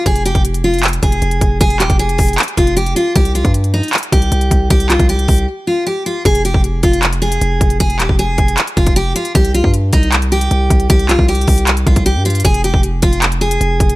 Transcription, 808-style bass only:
\new Staff \with { instrumentName = "808-style bass" } { \clef bass \time 4/4 \key f \minor \tempo 4 = 155 f,,8. f,,4.~ f,,16 f,,8 f,,8 f,,8 | f,,8 ees,,16 f,,8. f,,8 r8 f,,4 r8 | c,8. g,4 r8. c,8 c,8 c,8 | c,8. c,8. c,8 r2 |
f,,8. f,,8. f,,4. f,,8 f,,8 | f,,8 ees,,16 f,,8. f,,8 r8 f,,4 r8 | c,8. g,8. c,4. c,8 c,8 | c,8. c,8. c,4 c,8. g,8. |
f,,8. f,,8. f,,4. f,,8 f,,8 | }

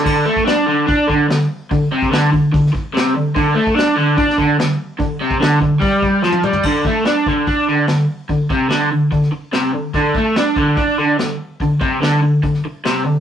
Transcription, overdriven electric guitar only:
\new Staff \with { instrumentName = "Overdriven electric guitar" } { \clef bass \time 4/4 \key c \lydian \tempo 4 = 145 d8 a8 d'8 d8 d'8 d8 d8 r8 | d8 c8 d8 d8 d8 r8 c8 d8 | d8 a8 d'8 d8 d'8 d8 d8 r8 | d8 c8 d8 d8 g4 f8 g8 |
d8 a8 d'8 d8 d'8 d8 d8 r8 | d8 c8 d8 d8 d8 r8 c8 d8 | d8 a8 d'8 d8 d'8 d8 d8 r8 | d8 c8 d8 d8 d8 r8 c8 d8 | }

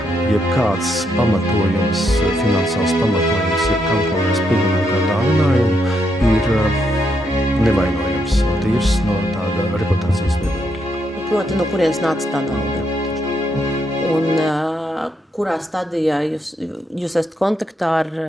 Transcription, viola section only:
\new Staff \with { instrumentName = "Viola section" } { \time 6/8 \key des \major \tempo 4. = 58 f'8 f'8 f'8 f'8 f'8 f'8 | gis'8 gis'8 gis'8 gis'8 gis'8 gis'8 | ges'8 ges'8 ges'8 ges'8 ges'8 ges'8 | f'8 f'8 f'8 f'8 f'8 f'8 |
f'8 f'8 f'8 f'8 f'8 f'8 | f'8 f'8 f'8 f'8 f'8 f'8 | f'8 f'8 f'8 f'8 f'8 f'8 | }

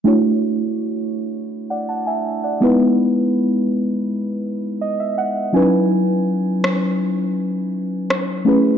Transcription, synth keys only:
\new Staff \with { instrumentName = "Synth keys" } { \time 4/4 \key cis \minor \tempo 4 = 82 << { r2 r16 <d'' fis''>16 <fis'' a''>16 <e'' gis''>8 <d'' fis''>8 r16 | r2 r8 dis''16 e''16 fis''8 gis''8 | r1 | } \\ { <a d' e' fis' cis''>2.~ <a d' e' fis' cis''>8 <gis b dis' e' b'>8~ | <gis b dis' e' b'>2.~ <gis b dis' e' b'>8 <fis cis' dis' e' b'>8~ | <fis cis' dis' e' b'>2.~ <fis cis' dis' e' b'>8 <a cis' e' gis' b'>8 | } >> }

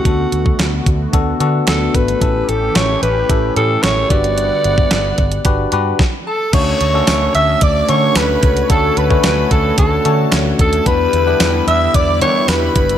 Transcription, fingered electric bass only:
\new Staff \with { instrumentName = "Fingered electric bass" } { \clef bass \time 4/4 \key d \major \tempo 4 = 111 d,8 d,8 d,8 d,8 d,8 d8 d,8 gis,,8 | a,,8 a,,8 a,,8 a,,8 a,,8 a,8 a,,8 g,,8~ | g,,8 g,,8 g,,8 g,,8 g,,8 g,8 r4 | d,8 d,8 d,8 d,8 d,8 d8 d,8 cis,8 |
d,8 d,8 d,8 d,8 d,8 d8 d,8 ees,8 | e,8 e,8 e,8 e,8 e,8 e8 e,8 fis,,8 | }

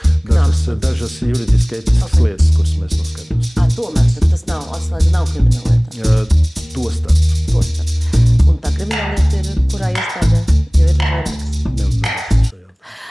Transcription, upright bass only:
\new Staff \with { instrumentName = "Upright bass" } { \clef bass \time 4/4 \key d \phrygian \tempo 4 = 115 ees,16 r16 ees,4 ees,8. bes,,16 r16 bes,,16 r8 bes,,16 r16 | ees,16 r16 ees,4 ees,8. bes,,16 r16 bes,,16 r8 bes,,16 r16 | ees,16 r16 ees,4 ees,8. bes,,16 r16 bes,,16 r8 bes,,16 r16 | ees,16 r16 ees,4 ees,8. bes,,16 ees,4 bes,,8 |
d,16 r16 d,4 d,8. c,8 a,,16 r8 a,,16 r16 | d,16 r16 d,4 d,8. c,8 a,,16 r8 a,,16 r16 | }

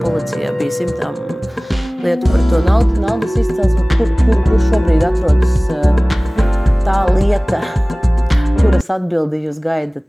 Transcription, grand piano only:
\new Staff \with { instrumentName = "Grand piano" } { \time 4/4 \key g \lydian \tempo 4 = 109 <bes, c f g d'>2. r4 | <fis a cis' dis' e'>1 | <fis a cis' fis'>2~ <fis a cis' fis'>8 <fis a cis' d' e'>4 <a c' d' f'>8~ | <a c' d' f'>2.~ <a c' d' f'>8 <g bes d' f'>8 | }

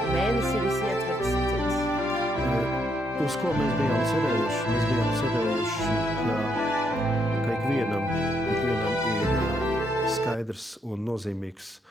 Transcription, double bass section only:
\new Staff \with { instrumentName = "Double bass section" } { \clef bass \time 3/4 \key a \minor \tempo 4 = 156 c,4 r2 | b,,4 r2 | c,4 r2 | a,,4 r2 |
a,,4 r2 | gis,,4 r2 | a,,4 r2 | e,,4 r2 |
c,4 r2 | }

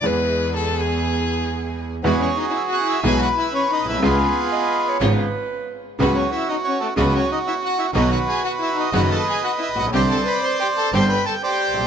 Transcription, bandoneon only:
\new Staff \with { instrumentName = "Bandoneon" } { \time 4/4 \key e \mixolydian \tempo 4 = 121 << { r1 | \key e \major \tuplet 3/2 { b'8 cis''8 dis''8 e''8 fis''8 e''8 gis''8 fis''8 e''8 cis''8 dis''8 e''8 } | b'2 r2 | \tuplet 3/2 { b'8 cis''8 e''8 dis''8 cis''8 a'8 b'8 cis''8 dis''8 e''8 fis''8 e''8 } |
\tuplet 3/2 { dis''8 fis''8 gis''8 fis''8 e''8 dis''8 fis''8 a''8 gis''8 fis''8 e''8 fis''8 } | \tuplet 3/2 { g''8 a''8 b''8 c'''8 g''8 a''8 c'''8 b''8 a''8 } g''4 | } \\ { r1 | <fis' gis'>2 b'2 | <eis' gis'>2 r2 | fis'2 fis'2 |
<fis' b'>2 <b' dis''>2 | <c'' d''>2 g''4 <c'' d''>4 | } >> }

